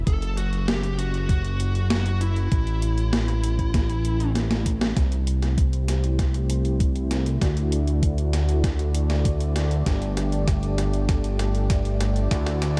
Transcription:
0.07 2.49 F#1 medium
0.07 0.37 A4 loud
0.07 kick loud
0.07 closed hi-hat medium
0.22 closed hi-hat soft
0.37 0.68 F#4 loud
0.37 closed hi-hat medium
0.53 closed hi-hat soft
0.68 0.97 G4 loud
0.68 snare loud
0.68 closed hi-hat medium
0.83 closed hi-hat soft
0.99 1.28 F#4 loud
0.99 closed hi-hat medium
1.14 closed hi-hat soft
1.29 1.86 F#4 loud
1.29 kick loud
1.29 closed hi-hat medium
1.45 closed hi-hat soft
1.60 closed hi-hat medium
1.75 closed hi-hat soft
1.90 2.19 F#4 loud
1.90 snare loud
1.90 closed hi-hat medium
2.06 closed hi-hat soft
2.21 4.31 E4 medium
2.21 closed hi-hat medium
2.36 closed hi-hat soft
2.52 4.94 A1 medium
2.52 kick loud
2.52 closed hi-hat medium
2.67 closed hi-hat soft
2.82 closed hi-hat medium
2.98 closed hi-hat soft
3.13 snare loud
3.13 closed hi-hat medium
3.28 closed hi-hat soft
3.44 closed hi-hat medium
3.59 kick medium
3.59 closed hi-hat soft
3.74 kick loud
3.74 snare medium
3.74 closed hi-hat medium
3.90 closed hi-hat soft
4.05 closed hi-hat medium
4.20 closed hi-hat soft
4.35 snare medium
4.35 closed hi-hat medium
4.51 snare medium
4.51 closed hi-hat soft
4.66 kick medium
4.66 closed hi-hat medium
4.81 snare medium
4.81 closed hi-hat soft
4.97 7.38 C2 medium
4.97 12.80 A3 medium
4.97 9.82 E4 medium
4.97 7.39 G4 medium
4.97 7.39 C5 medium
4.97 kick loud
4.97 snare soft
4.97 closed hi-hat medium
5.12 closed hi-hat soft
5.27 closed hi-hat medium
5.42 snare soft
5.42 closed hi-hat soft
5.58 kick medium
5.58 closed hi-hat medium
5.73 closed hi-hat soft
5.88 snare soft
5.88 closed hi-hat medium
6.04 closed hi-hat soft
6.19 kick loud
6.19 snare medium
6.19 closed hi-hat medium
6.34 closed hi-hat soft
6.50 closed hi-hat loud
6.65 closed hi-hat soft
6.80 kick medium
6.80 closed hi-hat medium
6.96 closed hi-hat soft
7.11 snare medium
7.11 closed hi-hat loud
7.26 closed hi-hat soft
7.41 9.83 D2 medium
7.41 9.84 F#4 medium
7.41 12.27 D5 medium
7.41 kick loud
7.41 snare medium
7.41 closed hi-hat medium
7.57 closed hi-hat soft
7.72 closed hi-hat loud
7.87 closed hi-hat soft
8.03 kick medium
8.03 closed hi-hat medium
8.18 closed hi-hat soft
8.33 snare medium
8.33 closed hi-hat medium
8.49 closed hi-hat soft
8.64 kick loud
8.64 snare medium
8.64 closed hi-hat medium
8.79 closed hi-hat soft
8.95 closed hi-hat loud
9.10 snare medium
9.10 closed hi-hat soft
9.25 kick loud
9.25 closed hi-hat medium
9.40 closed hi-hat soft
9.56 snare medium
9.56 closed hi-hat loud
9.71 closed hi-hat soft
9.86 12.28 G1 medium
9.86 12.29 D4 medium
9.86 12.29 G4 medium
9.86 kick loud
9.86 snare medium
9.86 closed hi-hat medium
10.02 closed hi-hat soft
10.17 snare medium
10.17 closed hi-hat loud
10.32 closed hi-hat soft
10.48 kick loud
10.48 snare medium
10.48 closed hi-hat medium
10.63 closed hi-hat soft
10.78 snare medium
10.78 closed hi-hat medium
10.93 closed hi-hat soft
11.09 kick loud
11.09 snare medium
11.09 closed hi-hat medium
11.24 closed hi-hat soft
11.39 snare medium
11.39 closed hi-hat medium
11.55 closed hi-hat soft
11.70 kick medium
11.70 snare medium
11.70 closed hi-hat medium
11.85 closed hi-hat soft
12.01 snare medium
12.01 closed hi-hat loud
12.16 closed hi-hat soft
12.31 12.80 D2 medium
12.31 12.80 E4 medium
12.31 12.80 F#4 medium
12.31 12.80 D5 medium
12.31 kick loud
12.31 snare medium
12.31 closed hi-hat medium
12.47 snare medium
12.47 closed hi-hat soft
12.62 snare medium
12.62 closed hi-hat medium

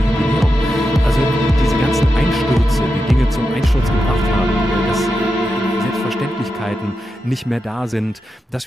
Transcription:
0.00 3.60 C2 medium
0.00 3.60 D3 medium
0.00 3.60 A3 medium
0.00 3.60 A#3 medium
0.00 3.60 E4 medium
0.04 shaker soft
0.16 shaker medium
0.31 shaker soft
0.42 kick medium
0.42 shaker soft
0.58 shaker soft
0.70 shaker medium
0.85 shaker soft
0.96 kick medium
0.96 shaker soft
1.23 shaker medium
1.38 shaker soft
1.49 kick medium
1.49 shaker soft
1.65 shaker soft
1.77 shaker medium
1.92 shaker soft
2.03 kick medium
2.03 shaker soft
2.19 shaker soft
2.31 shaker medium
2.46 shaker soft
2.57 kick medium
2.57 shaker soft
2.84 shaker medium
2.99 shaker soft
3.10 kick medium
3.10 shaker soft
3.38 shaker medium
3.53 shaker soft
3.64 6.82 G3 medium
3.64 6.82 A3 medium
3.64 6.82 E4 medium
3.64 6.82 F4 medium
3.64 kick medium
3.64 impact medium

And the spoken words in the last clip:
Jubiläum. Also äh, diese ganzen Einstürze, die Dinge zum Einsturz gebracht haben, äh, dass äh, Selbstverständlichkeiten nicht mehr da sind, dass